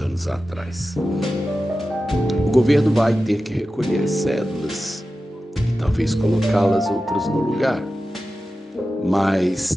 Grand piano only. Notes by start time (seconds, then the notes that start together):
Already playing: D3 G3 C4 F4 A4
0.96 D3 G3 C4 F4 A#4
1.23 C5
1.46 D5
1.69 D#5
1.90 G5
2.10 D3 G3 C4 F4 A4
3.80 D3 G3
3.85 C4 F4
3.89 A4
6.00 A#4
6.23 C5
6.43 D5
6.65 F5
6.86 A5
7.08 A#5
7.24 D#3 G#3
7.29 C#4 F#4
7.36 A#4
8.74 A#3 D#4 G#4
8.79 C5